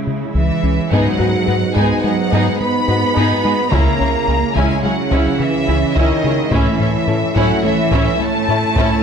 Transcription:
Already playing: C#3 G#3 E4
0.07 C#3 G#3
0.35 C#2 C#3 E3 E5
0.63 C#2 C#4
0.91 G#2 F#3 G#3 B3 D#4 G#4 F#5, taiko
1.19 G#2 B3 D#4 F#4 G#4 D#5
1.46 G#2 B3 D#4 F#4 B4
1.75 G#2 G#3 B3 D#4 G#4 G#5, taiko
2.02 F#3 G#3 B3 D#4 G#4 D#5 F#5
2.31 G#2 G#3 B3 D#4 G#4
2.58 G#3 B3 B5
2.87 G#2 B3 D#4 F#4 B4
3.15 G#2 G#3 B3 D#4 G#4
3.43 G#3 B3 D#4 G#4 D#5
3.71 C#2 C#3 A#3 C#4 E4 A#5, taiko
3.99 C#2 C#4 E4 G#4 C#5
4.28 C#2 C#4 E4 G#4
4.55 C#2 C#3 G#3 C#4 E4 G#5, taiko
4.82 C#3 F#3 G#3 C#4 E4 G#4 C#5 F#5
5.10 C#2 C#3 C#4 E4, taiko
5.38 C#3 E3 E5
5.67 C#2 C#4 E4 G#4
5.94 C#2 C#3 D#3 C#4 E4 D#5, taiko
6.23 C#3 G#3 C#4 E4 G#4 C#5
6.51 A2 E3 A3 C#4 E4 E5, taiko
6.80 A2 C#4 E4 A4 C#5
7.07 A2 C#4 E4 A4
7.35 A2 F#3 A3 C#4 E4 F#5, taiko
7.62 E3 A3 C#4 E4 A4 C#5 E5
7.91 A2 A3 C#4 E4, taiko
8.19 A3 A5
8.48 A2 C#4 E4 A4
8.76 A2 A3 C#4 E4, taiko

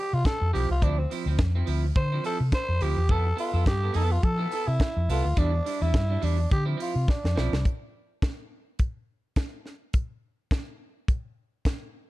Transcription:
0.00 G4
0.12 C3 F4, muted clean electric guitar stroke
0.25 A4, kick, snare, closed hi-hat
0.40 F2, muted clean electric guitar stroke
0.53 B1 F3 C4 E4 G4, open hi-hat
0.69 C2 F4, muted clean electric guitar stroke
0.82 D2 F3 C4 D4 E4, kick, closed hi-hat
0.97 C4, muted clean electric guitar stroke
1.11 F3 C4 E4, open hi-hat
1.26 D2 F3 C4 E4
1.38 F2, muted clean electric guitar stroke, kick, snare, closed hi-hat
1.55 F3 C4 E4
1.66 D2 F3 C4 E4, open hi-hat
1.84 muted clean electric guitar stroke
1.95 D3 C5, muted clean electric guitar stroke, kick, closed hi-hat
2.12 F3 C4 E4
2.24 F3 C4 E4 A4, open hi-hat
2.40 C3, muted clean electric guitar stroke
2.52 C5, kick, snare, closed hi-hat
2.68 F2, muted clean electric guitar stroke
2.81 D2 F3 C4 E4 G4, open hi-hat
2.97 E2, muted clean electric guitar stroke
3.09 F2 B3 E4 A4, kick, closed hi-hat
3.26 muted clean electric guitar stroke
3.36 B3 E4 F4 A4, open hi-hat
3.54 F2 B3 E4 A4
3.66 G2 G4, kick, snare, closed hi-hat
3.83 B3 E4 A4
3.93 F2 B3 E4 A4, open hi-hat
4.10 F4, muted clean electric guitar stroke
4.23 F3 A4, muted clean electric guitar stroke, kick, closed hi-hat
4.38 B3 E4 A4
4.52 B3 E4 A4, open hi-hat
4.68 C3 E4, muted clean electric guitar stroke
4.80 kick, snare, closed hi-hat
4.96 F2, muted clean electric guitar stroke
5.08 C2 B3 E4 F4 A4, open hi-hat
5.24 D2, muted clean electric guitar stroke
5.36 E2 G3 D4 E4, kick, closed hi-hat
5.53 muted clean electric guitar stroke
5.65 G3 D4 E4, open hi-hat
5.81 E2 G3 D4 E4
5.94 G2, muted clean electric guitar stroke, kick, snare, closed hi-hat
6.09 G3 D4 E4
6.21 E2 G3 D4 E4, open hi-hat
6.38 muted clean electric guitar stroke
6.50 D3 G4, muted clean electric guitar stroke, kick, closed hi-hat
6.65 F3 C4 E4
6.77 F3 C4 E4, open hi-hat
6.81 F4
6.95 C3, muted clean electric guitar stroke
7.08 D4, kick, snare
7.23 F2, muted clean electric guitar stroke, snare
7.36 B1 F3 C4 E4, snare
7.53 C2, muted clean electric guitar stroke, snare
7.65 kick, closed hi-hat
8.22 kick, snare, closed hi-hat
8.79 kick, closed hi-hat
9.36 kick, snare, closed hi-hat
9.66 snare
9.93 kick, closed hi-hat
10.51 kick, snare, closed hi-hat
11.08 kick, closed hi-hat
11.65 kick, snare, closed hi-hat

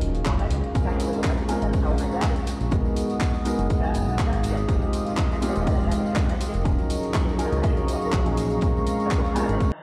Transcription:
Already playing: F#3 C#4 D#4 F4 G#4 A#4 F5 C#6
0.01 D#1, open hi-hat
0.15 closed hi-hat
0.25 F#1, kick, snare, clap, closed hi-hat
0.39 closed hi-hat
0.50 C#2, snare, closed hi-hat, open hi-hat
0.64 closed hi-hat
0.74 A#1 G#3 C4 C#4 F4 G#4 A#4 F5 A#5 C#6, kick, closed hi-hat, tambourine
0.89 tambourine
1.00 closed hi-hat, open hi-hat, tambourine
1.13 closed hi-hat, tambourine
1.24 kick, snare, clap, closed hi-hat, tambourine
1.37 snare, tambourine
1.48 G#3 C4 C#4 F4 A#4, snare, closed hi-hat, open hi-hat, tambourine
1.62 G#1, closed hi-hat, tambourine
1.73 kick, closed hi-hat, open hi-hat, tambourine
1.87 A#1, tambourine
1.98 closed hi-hat, open hi-hat, tambourine
2.11 tambourine
2.22 kick, snare, clap, closed hi-hat, tambourine
2.36 closed hi-hat, tambourine
2.47 snare, closed hi-hat, open hi-hat, tambourine
2.60 A#1, snare, closed hi-hat, tambourine
2.71 G#1 G#3 B3 D#4 F#4 G#4 A#4 F#5 D#6, kick, closed hi-hat, tambourine
2.85 tambourine
2.96 closed hi-hat, open hi-hat, tambourine
3.10 snare, closed hi-hat, tambourine
3.21 kick, snare, clap, closed hi-hat, tambourine
3.34 tambourine
3.45 G#3 B3 D#4 F#4 A#4, closed hi-hat, open hi-hat, tambourine
3.59 F#1 F#5, closed hi-hat, tambourine
3.70 kick, closed hi-hat, tambourine
3.84 tambourine
3.94 F#1, closed hi-hat, open hi-hat, tambourine
4.08 B1, tambourine
4.19 kick, snare, clap, closed hi-hat, tambourine
4.32 G#1, closed hi-hat, tambourine
4.43 G#1, closed hi-hat, open hi-hat, tambourine
4.57 closed hi-hat, tambourine
4.68 F1 G#3 C4 D#4 F4 G4 A#4 F5 C6, kick, closed hi-hat, tambourine
4.79 D#5, tambourine
4.93 closed hi-hat, open hi-hat, tambourine
5.06 closed hi-hat, tambourine
5.17 kick, snare, clap, closed hi-hat, tambourine
5.31 snare, tambourine
5.42 G#3 C4 D#4 F4 G4, snare, closed hi-hat, open hi-hat, tambourine
5.56 D#1 G5, closed hi-hat, tambourine
5.67 kick, closed hi-hat, open hi-hat, tambourine
5.80 F1, tambourine
5.92 closed hi-hat, open hi-hat, tambourine
6.06 tambourine
6.16 kick, snare, clap, closed hi-hat, tambourine
6.29 closed hi-hat, tambourine
6.41 closed hi-hat, open hi-hat, tambourine
6.54 F1, closed hi-hat, tambourine
6.65 D#1 F#3 C#4 D#4 F4 G#4 A#4 D#5 A#5 C#6, kick, closed hi-hat, tambourine
6.79 closed hi-hat, tambourine
6.90 closed hi-hat, open hi-hat, tambourine
7.03 snare, closed hi-hat, tambourine
7.12 F5 C#6, kick, snare, clap, closed hi-hat, tambourine
7.28 tambourine
7.38 F#3 C#4 D#4 F4 A#4, closed hi-hat, open hi-hat, tambourine
7.52 C#2, closed hi-hat, tambourine
7.63 kick, closed hi-hat, tambourine
7.77 closed hi-hat, tambourine
7.88 closed hi-hat, open hi-hat, tambourine
8.02 closed hi-hat, tambourine
8.12 A#1, kick, snare, clap, closed hi-hat, tambourine
8.26 F#3 C#4 D#4 F4 G#4, closed hi-hat, tambourine
8.37 closed hi-hat, open hi-hat, tambourine
8.51 closed hi-hat, tambourine
8.61 A#1 G#3 C4 C#4 F4 A#4 F5, kick, closed hi-hat, tambourine
8.77 tambourine
8.87 closed hi-hat, open hi-hat, tambourine
9.00 closed hi-hat, tambourine
9.11 kick, snare, clap, closed hi-hat, tambourine
9.24 snare, tambourine
9.35 G#3 C4 C#4 F4 A#4, snare, closed hi-hat, open hi-hat, tambourine
9.49 G#1, closed hi-hat, tambourine
9.60 kick, closed hi-hat, open hi-hat, tambourine

